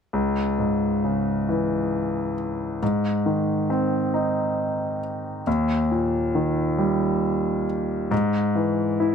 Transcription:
0, 0, Header, 1, 2, 480
1, 0, Start_track
1, 0, Key_signature, 4, "minor"
1, 0, Tempo, 887574
1, 75, Time_signature, 6, 3, 24, 8
1, 4947, End_track
2, 0, Start_track
2, 0, Title_t, "Grand piano"
2, 0, Program_c, 0, 0
2, 71, Note_on_c, 0, 37, 49
2, 182, Control_c, 0, 64, 127
2, 318, Note_on_c, 0, 44, 34
2, 564, Note_on_c, 0, 49, 32
2, 805, Note_on_c, 0, 52, 35
2, 1261, Note_off_c, 0, 44, 0
2, 1500, Note_off_c, 0, 37, 0
2, 1504, Note_off_c, 0, 49, 0
2, 1504, Note_off_c, 0, 52, 0
2, 1528, Note_on_c, 0, 44, 49
2, 1530, Control_c, 0, 64, 0
2, 1635, Control_c, 0, 64, 127
2, 1763, Note_on_c, 0, 51, 35
2, 2001, Note_on_c, 0, 60, 37
2, 2239, Note_on_c, 0, 63, 37
2, 2696, Note_off_c, 0, 51, 0
2, 2934, Note_off_c, 0, 63, 0
2, 2935, Note_off_c, 0, 60, 0
2, 2938, Note_off_c, 0, 44, 0
2, 2959, Note_on_c, 0, 39, 53
2, 2965, Control_c, 0, 64, 0
2, 3062, Control_c, 0, 64, 127
2, 3199, Note_on_c, 0, 46, 38
2, 3434, Note_on_c, 0, 51, 36
2, 3669, Note_on_c, 0, 55, 41
2, 4129, Note_off_c, 0, 46, 0
2, 4366, Note_off_c, 0, 55, 0
2, 4367, Note_off_c, 0, 51, 0
2, 4368, Note_off_c, 0, 39, 0
2, 4386, Note_on_c, 0, 44, 55
2, 4397, Control_c, 0, 64, 0
2, 4495, Control_c, 0, 64, 127
2, 4625, Note_on_c, 0, 52, 39
2, 4867, Note_on_c, 0, 64, 39
2, 4947, Note_off_c, 0, 44, 0
2, 4947, Note_off_c, 0, 52, 0
2, 4947, Note_off_c, 0, 64, 0
2, 4947, End_track
0, 0, End_of_file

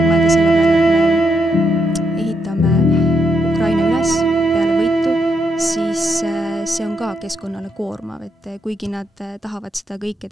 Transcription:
0, 0, Header, 1, 3, 480
1, 0, Start_track
1, 0, Key_signature, 1, "minor"
1, 0, Tempo, 930233
1, 250, Tempo, 1036269
1, 730, Tempo, 1188119
1, 1207, Time_signature, 3, 2, 24, 8
1, 2170, Tempo, 1242236
1, 4083, End_track
2, 0, Start_track
2, 0, Title_t, "Cello"
2, 0, Program_c, 0, 42
2, 0, Note_on_c, 0, 64, 76
2, 948, Note_off_c, 0, 64, 0
2, 1203, Note_on_c, 0, 64, 58
2, 2933, Note_off_c, 0, 64, 0
2, 4083, End_track
3, 0, Start_track
3, 0, Title_t, "Felt piano"
3, 0, Program_c, 1, 0
3, 0, Control_c, 1, 64, 127
3, 0, Note_on_c, 1, 40, 43
3, 731, Note_on_c, 1, 52, 26
3, 733, Note_on_c, 1, 55, 26
3, 735, Note_on_c, 1, 62, 31
3, 1150, Note_off_c, 1, 40, 0
3, 1156, Note_on_c, 1, 40, 32
3, 1182, Note_on_c, 1, 47, 31
3, 1193, Note_off_c, 1, 52, 0
3, 1194, Note_off_c, 1, 55, 0
3, 1195, Note_off_c, 1, 62, 0
3, 1209, Note_on_c, 1, 55, 31
3, 1211, Control_c, 1, 64, 0
3, 1234, Note_on_c, 1, 59, 30
3, 1262, Note_on_c, 1, 62, 39
3, 1283, Control_c, 1, 64, 127
3, 3060, Note_off_c, 1, 40, 0
3, 3085, Note_off_c, 1, 47, 0
3, 3110, Note_off_c, 1, 55, 0
3, 3134, Note_off_c, 1, 59, 0
3, 3161, Note_off_c, 1, 62, 0
3, 3612, Control_c, 1, 64, 0
3, 4083, End_track
0, 0, End_of_file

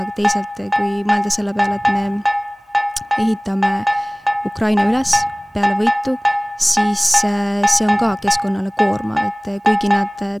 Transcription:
0, 0, Header, 1, 2, 480
1, 0, Start_track
1, 0, Tempo, 502934
1, 96, Time_signature, 4, 2, 24, 8
1, 9791, End_track
2, 0, Start_track
2, 0, Title_t, "Drums"
2, 236, Note_on_c, 9, 68, 68
2, 331, Note_off_c, 9, 68, 0
2, 690, Note_on_c, 9, 68, 58
2, 786, Note_off_c, 9, 68, 0
2, 1040, Note_on_c, 9, 68, 67
2, 1136, Note_off_c, 9, 68, 0
2, 1519, Note_on_c, 9, 68, 65
2, 1615, Note_off_c, 9, 68, 0
2, 1765, Note_on_c, 9, 68, 75
2, 1860, Note_off_c, 9, 68, 0
2, 2152, Note_on_c, 9, 68, 62
2, 2247, Note_off_c, 9, 68, 0
2, 2622, Note_on_c, 9, 68, 62
2, 2718, Note_off_c, 9, 68, 0
2, 2968, Note_on_c, 9, 68, 57
2, 3063, Note_off_c, 9, 68, 0
2, 3460, Note_on_c, 9, 68, 62
2, 3556, Note_off_c, 9, 68, 0
2, 3692, Note_on_c, 9, 68, 61
2, 3787, Note_off_c, 9, 68, 0
2, 4071, Note_on_c, 9, 68, 62
2, 4166, Note_off_c, 9, 68, 0
2, 4554, Note_on_c, 9, 68, 54
2, 4650, Note_off_c, 9, 68, 0
2, 4897, Note_on_c, 9, 68, 60
2, 4993, Note_off_c, 9, 68, 0
2, 5377, Note_on_c, 9, 68, 63
2, 5472, Note_off_c, 9, 68, 0
2, 5602, Note_on_c, 9, 68, 66
2, 5697, Note_off_c, 9, 68, 0
2, 5967, Note_on_c, 9, 68, 67
2, 6063, Note_off_c, 9, 68, 0
2, 6462, Note_on_c, 9, 68, 62
2, 6557, Note_off_c, 9, 68, 0
2, 6816, Note_on_c, 9, 68, 64
2, 6911, Note_off_c, 9, 68, 0
2, 7288, Note_on_c, 9, 68, 70
2, 7383, Note_off_c, 9, 68, 0
2, 7527, Note_on_c, 9, 68, 67
2, 7622, Note_off_c, 9, 68, 0
2, 7898, Note_on_c, 9, 68, 57
2, 7994, Note_off_c, 9, 68, 0
2, 8387, Note_on_c, 9, 68, 60
2, 8483, Note_off_c, 9, 68, 0
2, 8747, Note_on_c, 9, 68, 55
2, 8842, Note_off_c, 9, 68, 0
2, 9219, Note_on_c, 9, 68, 71
2, 9314, Note_off_c, 9, 68, 0
2, 9454, Note_on_c, 9, 68, 65
2, 9550, Note_off_c, 9, 68, 0
2, 9791, End_track
0, 0, End_of_file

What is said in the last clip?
aga teisalt kui mõelda selle peale, et me ehitame Ukraina üles peale võitu, siis äh, see on ka keskkonnale koormav, et äh, kuigi nad äh,